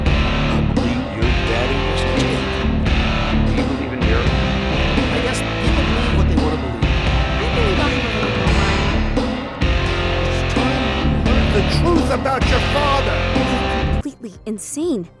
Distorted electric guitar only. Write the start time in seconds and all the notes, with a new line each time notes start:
0.06 D2 A2 D3
0.52 D2 A2
1.22 F2 C3 F3
2.16 C3 G3 C4
2.62 D2 A2
2.86 D2 A2 D3
3.32 D2 A2
4.01 F2 C3 F3
4.25 C3 G3 C4
4.71 D2 A2 D3
4.96 A2 E3 A3
5.65 D2 A2 D3
6.12 D2 A2
6.82 F2 C3 F3
7.06 C3 G3 C4
7.52 D2 A2 D3
7.77 A2 E3 A3
8.46 D2 A2 D3
8.91 D2 A2
9.61 F2 C3 F3
10.56 C3 G3 C4
11.01 D2 A2
11.26 D2 A2 D3
11.71 D2 A2
12.40 F2 C3 F3
13.35 C3 G3 C4
13.82 D2 A2